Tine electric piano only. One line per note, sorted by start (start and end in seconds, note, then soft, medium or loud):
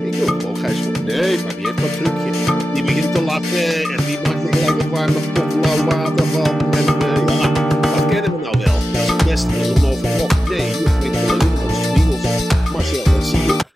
0.00 0.24 F3 medium
0.00 0.24 A#3 medium
0.00 0.24 D4 medium
0.00 0.24 A4 medium
0.26 2.02 F3 medium
0.26 2.02 A#3 medium
0.26 2.03 D4 medium
0.26 2.03 A4 medium
2.05 2.44 F3 medium
2.05 2.44 A#3 medium
2.05 2.44 D4 medium
2.05 2.45 A4 medium
2.47 3.96 F3 medium
2.47 3.97 A#3 medium
2.47 3.97 D4 medium
2.47 3.97 A4 medium
4.25 4.64 D#3 medium
4.25 4.64 A#3 medium
4.25 4.65 D4 medium
4.25 4.65 G4 medium
4.67 5.33 D#3 medium
4.67 5.33 A#3 medium
4.67 5.34 D4 medium
4.67 5.34 G4 medium
5.35 5.74 D#3 medium
5.35 5.74 A#3 medium
5.35 5.75 D4 medium
5.35 5.75 G4 medium
5.77 6.43 D#3 medium
5.77 6.44 A#3 medium
5.77 6.44 D4 medium
5.77 6.44 G4 medium
6.45 6.84 D#3 medium
6.45 6.85 A#3 medium
6.45 6.85 D4 medium
6.45 6.85 G4 medium
6.87 6.98 D#3 medium
6.87 6.99 A#3 medium
6.87 6.99 D4 medium
6.87 6.99 G4 medium
7.00 7.39 D#3 medium
7.00 7.40 A#3 medium
7.00 7.40 D4 medium
7.00 7.40 G4 medium
7.42 7.54 D#3 medium
7.42 7.54 A#3 medium
7.42 7.54 D4 medium
7.42 7.55 G4 medium
7.56 7.81 D#3 medium
7.56 7.81 A#3 medium
7.56 7.82 D4 medium
7.56 7.82 G4 medium
7.83 8.09 D#3 medium
7.83 8.09 A#3 medium
7.83 8.09 D4 medium
7.83 8.09 G4 medium
8.66 9.05 F3 medium
8.66 9.05 A#3 medium
8.66 9.05 D4 medium
8.66 9.05 A4 medium
9.07 10.83 F3 medium
9.07 10.83 A#3 medium
9.07 10.83 D4 medium
9.07 10.84 A4 medium
10.86 11.25 F3 medium
10.86 11.25 A#3 medium
10.86 11.25 D4 medium
10.86 11.25 A4 medium
11.28 12.77 F3 medium
11.28 12.77 A#3 medium
11.28 12.78 D4 medium
11.28 12.78 A4 medium
13.06 13.45 D#3 medium
13.06 13.45 A#3 medium
13.06 13.45 D4 medium
13.06 13.45 G4 medium
13.48 13.63 D#3 medium
13.48 13.63 A#3 medium
13.48 13.63 D4 medium
13.48 13.63 G4 medium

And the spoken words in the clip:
ik wil gewoon Gijs. Nee, maar die heeft dat trucje. Die begint te lachen en die maakt er gelijk een warme pot lauw water van. En eh, ja, dat kennen we nou wel. Dat is het beste, dat is onovertroffen. Nee, hier Frank van der Linden met zijn spiegels. Marcel, wat zie je?